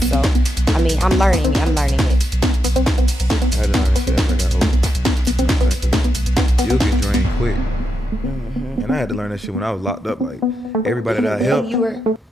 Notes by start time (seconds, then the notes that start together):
0.02 B1 B3, open hi-hat, ride
0.13 B1 C4, closed hi-hat
0.24 kick, snare, closed hi-hat, ride, shaker
0.35 B1 B3, closed hi-hat, shaker
0.45 snare, open hi-hat, ride, shaker
0.57 B1, closed hi-hat, ride, shaker
0.67 A3, kick, snare, closed hi-hat, ride, shaker
0.79 B3, snare, closed hi-hat, shaker
0.89 B1, open hi-hat, ride, shaker
1.01 B1, closed hi-hat, shaker
1.11 B3, kick, snare, closed hi-hat, ride, shaker
1.23 B1, closed hi-hat, shaker
1.33 B3, kick, open hi-hat, ride, shaker
1.44 B1 C4, closed hi-hat, shaker
1.55 kick, snare, closed hi-hat, ride, shaker
1.66 B3, snare, closed hi-hat, shaker
1.76 B1, open hi-hat, ride, shaker
1.88 B1, closed hi-hat, shaker
1.99 A3, kick, snare, closed hi-hat, ride, shaker
2.09 B1 B3, open hi-hat, ride, shaker
2.20 open hi-hat, ride, shaker
2.32 B1, closed hi-hat, shaker
2.42 B3, kick, snare, closed hi-hat, ride, shaker
2.54 closed hi-hat, shaker
2.64 B1 B3, open hi-hat, ride, shaker
2.76 B1 C4, closed hi-hat, shaker
2.86 kick, snare, closed hi-hat, ride, shaker
2.98 B1 B3, closed hi-hat, shaker
3.08 open hi-hat, shaker
3.20 B1, closed hi-hat, shaker
3.30 A3, kick, snare, closed hi-hat, ride, shaker
3.41 B3, snare, closed hi-hat, shaker
3.52 B1, open hi-hat, ride, shaker
3.63 B1, closed hi-hat, shaker
3.74 B3, kick, snare, closed hi-hat, ride, shaker
3.85 B1, closed hi-hat, shaker
3.95 B3, snare, open hi-hat, ride, shaker
4.07 B1 C4, closed hi-hat, ride, shaker
4.18 kick, snare, closed hi-hat, ride, shaker
4.29 B3, snare, closed hi-hat, shaker
4.39 B1, open hi-hat, ride, shaker
4.51 B1, closed hi-hat, shaker
4.61 A3, kick, snare, closed hi-hat, ride, shaker
4.73 B1 B3, closed hi-hat, shaker
4.83 kick, snare, open hi-hat, ride, shaker
4.95 B1, closed hi-hat, shaker
5.05 B3, kick, snare, closed hi-hat, ride, shaker
5.17 snare, closed hi-hat, shaker
5.27 B1 B3, snare, open hi-hat, ride, shaker
5.39 B1 C4, closed hi-hat, ride, shaker
5.49 kick, snare, closed hi-hat, ride, shaker
5.61 B1 B3, snare, open hi-hat, shaker
5.71 open hi-hat, ride, shaker
5.82 B1, closed hi-hat, shaker
5.93 A3, kick, snare, closed hi-hat, ride, shaker
6.04 B3, closed hi-hat, shaker
6.15 B1, open hi-hat, ride, shaker
6.26 B1, closed hi-hat, shaker
6.37 B3, kick, snare, closed hi-hat, ride, shaker
6.48 B1, closed hi-hat, shaker
6.58 B3, snare, open hi-hat, ride, shaker
6.70 B1 B3, snare, closed hi-hat, shaker
6.80 kick, snare, closed hi-hat, ride, shaker
6.92 B3, snare, closed hi-hat, shaker
7.02 B1, open hi-hat, ride, shaker
7.14 B1 B3, snare, closed hi-hat, ride, shaker
7.24 B3, impact
7.46 B3
7.58 C4
7.80 B3
8.12 A3
8.24 B3
8.56 B3
8.78 B3
8.89 C4
9.11 B3
9.43 A3
9.55 B3
9.87 B3
10.09 B3
10.20 C4
10.42 B3
10.75 A3
10.86 B3
11.18 B3
11.40 B3
11.52 C4
11.74 B3
12.06 A3